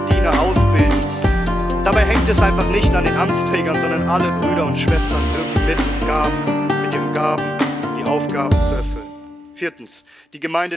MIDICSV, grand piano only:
0, 0, Header, 1, 2, 480
1, 0, Start_track
1, 0, Key_signature, -2, "minor"
1, 0, Tempo, 454545
1, 1312, Time_signature, 4, 2, 24, 8
1, 11148, End_track
2, 0, Start_track
2, 0, Title_t, "Grand piano"
2, 0, Program_c, 0, 0
2, 0, Control_c, 0, 64, 127
2, 0, Note_on_c, 0, 43, 95
2, 0, Note_on_c, 0, 50, 81
2, 0, Note_on_c, 0, 55, 87
2, 0, Note_on_c, 0, 62, 99
2, 111, Note_off_c, 0, 62, 0
2, 111, Note_on_c, 0, 62, 92
2, 336, Note_off_c, 0, 43, 0
2, 351, Note_on_c, 0, 43, 91
2, 352, Note_off_c, 0, 50, 0
2, 576, Note_off_c, 0, 55, 0
2, 592, Note_on_c, 0, 55, 90
2, 819, Note_off_c, 0, 43, 0
2, 835, Note_on_c, 0, 43, 84
2, 1071, Note_on_c, 0, 50, 87
2, 1311, Note_off_c, 0, 50, 0
2, 1311, Note_off_c, 0, 62, 0
2, 1312, Note_off_c, 0, 55, 0
2, 1313, Note_off_c, 0, 43, 0
2, 1314, Note_on_c, 0, 41, 100
2, 1323, Control_c, 0, 64, 0
2, 1489, Control_c, 0, 64, 127
2, 1551, Note_on_c, 0, 53, 84
2, 1790, Note_on_c, 0, 60, 93
2, 2015, Note_off_c, 0, 60, 0
2, 2030, Note_on_c, 0, 60, 90
2, 2259, Note_off_c, 0, 41, 0
2, 2275, Note_on_c, 0, 41, 90
2, 2494, Note_off_c, 0, 53, 0
2, 2510, Note_on_c, 0, 53, 88
2, 2736, Note_off_c, 0, 41, 0
2, 2752, Note_on_c, 0, 41, 86
2, 2994, Note_on_c, 0, 48, 78
2, 3215, Note_off_c, 0, 41, 0
2, 3230, Note_on_c, 0, 41, 92
2, 3231, Note_off_c, 0, 60, 0
2, 3459, Note_off_c, 0, 53, 0
2, 3475, Note_on_c, 0, 53, 87
2, 3711, Note_on_c, 0, 60, 94
2, 3937, Note_off_c, 0, 60, 0
2, 3952, Note_on_c, 0, 60, 92
2, 4176, Note_off_c, 0, 41, 0
2, 4192, Note_on_c, 0, 41, 95
2, 4193, Note_off_c, 0, 48, 0
2, 4414, Note_off_c, 0, 53, 0
2, 4430, Note_on_c, 0, 53, 87
2, 4653, Note_off_c, 0, 41, 0
2, 4669, Note_on_c, 0, 41, 93
2, 4909, Note_on_c, 0, 48, 83
2, 5150, Note_off_c, 0, 41, 0
2, 5150, Note_off_c, 0, 48, 0
2, 5151, Note_off_c, 0, 53, 0
2, 5152, Note_off_c, 0, 60, 0
2, 5153, Note_on_c, 0, 50, 92
2, 5166, Control_c, 0, 64, 0
2, 5323, Control_c, 0, 64, 127
2, 5395, Note_on_c, 0, 58, 86
2, 5631, Note_on_c, 0, 74, 91
2, 5857, Note_off_c, 0, 74, 0
2, 5873, Note_on_c, 0, 74, 85
2, 6096, Note_off_c, 0, 50, 0
2, 6112, Note_on_c, 0, 50, 90
2, 6334, Note_off_c, 0, 58, 0
2, 6350, Note_on_c, 0, 58, 88
2, 6573, Note_off_c, 0, 50, 0
2, 6589, Note_on_c, 0, 50, 82
2, 6830, Note_on_c, 0, 55, 86
2, 7052, Note_off_c, 0, 50, 0
2, 7068, Note_on_c, 0, 50, 98
2, 7072, Note_off_c, 0, 74, 0
2, 7295, Note_off_c, 0, 58, 0
2, 7311, Note_on_c, 0, 58, 81
2, 7552, Note_on_c, 0, 74, 86
2, 7778, Note_off_c, 0, 74, 0
2, 7794, Note_on_c, 0, 74, 87
2, 8017, Note_off_c, 0, 50, 0
2, 8031, Note_off_c, 0, 55, 0
2, 8033, Note_on_c, 0, 50, 91
2, 8260, Note_off_c, 0, 58, 0
2, 8276, Note_on_c, 0, 58, 84
2, 8494, Note_off_c, 0, 50, 0
2, 8509, Note_on_c, 0, 50, 90
2, 8750, Note_on_c, 0, 55, 87
2, 8974, Note_off_c, 0, 55, 0
2, 8975, Note_off_c, 0, 50, 0
2, 8975, Note_off_c, 0, 58, 0
2, 8990, Note_on_c, 0, 50, 86
2, 8990, Note_on_c, 0, 55, 80
2, 8990, Note_on_c, 0, 58, 77
2, 8990, Note_on_c, 0, 62, 95
2, 8993, Note_off_c, 0, 74, 0
2, 9005, Control_c, 0, 64, 0
2, 9214, Note_off_c, 0, 50, 0
2, 9214, Note_off_c, 0, 55, 0
2, 9214, Note_off_c, 0, 58, 0
2, 9214, Note_off_c, 0, 62, 0
2, 11148, End_track
0, 0, End_of_file